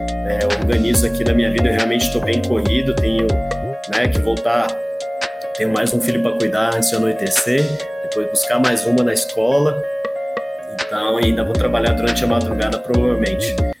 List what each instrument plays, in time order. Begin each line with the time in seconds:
Already playing: 808-style bass A#1, harp C#5 F5
0.08 harp D#5, closed hi-hat
0.30 harp C#5
0.40 808-style bass F2, closed hi-hat
0.51 808-style bass A#1, harp A4, clap
0.62 808-style bass A#1, kick
0.72 808-style bass A#1, harp A#4, kick, open hi-hat
0.94 808-style bass F#1, harp C#5, kick, closed hi-hat
1.26 808-style bass F#1, harp D#5, kick, closed hi-hat
1.58 808-style bass F#2, harp F5, kick, closed hi-hat
1.80 harp D#5, clap, closed hi-hat
2.01 808-style bass F#1, harp C#5
2.12 closed hi-hat
2.22 808-style bass F#2, harp C5
2.33 closed hi-hat
2.44 closed hi-hat
2.55 808-style bass C#2
2.65 808-style bass F#1, harp C#5, kick, closed hi-hat
2.97 808-style bass F#1, harp D#5, kick, closed hi-hat
3.19 808-style bass A#1, cross-stick
3.29 808-style bass F#1, harp F5, kick, closed hi-hat
3.51 harp D#5, cross-stick, closed hi-hat
3.62 808-style bass C#3
3.73 harp C#5
3.84 closed hi-hat
3.94 harp A4, clap
4.05 808-style bass F#1, kick
4.15 808-style bass A#1, harp A#4, kick, closed hi-hat
4.37 harp C#5, closed hi-hat
4.69 harp D#5, closed hi-hat
5.01 harp F5, closed hi-hat
5.22 harp D#5, clap, closed hi-hat
5.44 harp C#5
5.55 closed hi-hat
5.66 harp C5
5.76 closed hi-hat
5.87 closed hi-hat
6.08 harp C#5, closed hi-hat
6.40 harp D#5, closed hi-hat
6.72 harp F5, closed hi-hat
6.94 harp D#5, closed hi-hat
7.16 harp C#5
7.27 closed hi-hat
7.37 harp A4, clap
7.58 harp A#4, open hi-hat
7.80 harp C#5, closed hi-hat
8.12 harp D#5, closed hi-hat
8.43 harp F5, closed hi-hat
8.65 harp D#5, clap, closed hi-hat
8.87 harp C#5
8.98 closed hi-hat
9.08 harp C5
9.19 closed hi-hat
9.29 closed hi-hat
9.51 harp C#5
9.83 harp D#5
10.05 cross-stick
10.15 harp F5
10.37 harp D#5, cross-stick
10.58 harp C#5
10.80 harp A4, clap
11.01 harp A#4
11.23 808-style bass A#1, harp C#5, kick, closed hi-hat
11.44 808-style bass A#2
11.55 808-style bass A#1, harp D#5, kick, closed hi-hat
11.76 808-style bass A1
11.86 808-style bass A#1, harp F5, kick, closed hi-hat
12.08 harp D#5, clap, closed hi-hat
12.30 808-style bass F2, harp C#5
12.41 closed hi-hat
12.51 808-style bass A#1, harp C5
12.62 closed hi-hat
12.72 closed hi-hat
12.94 808-style bass A#1, harp C#5, kick, closed hi-hat
13.26 harp D#5, closed hi-hat
13.37 808-style bass A#2
13.48 808-style bass A#1
13.58 808-style bass A#1, harp F5, kick, closed hi-hat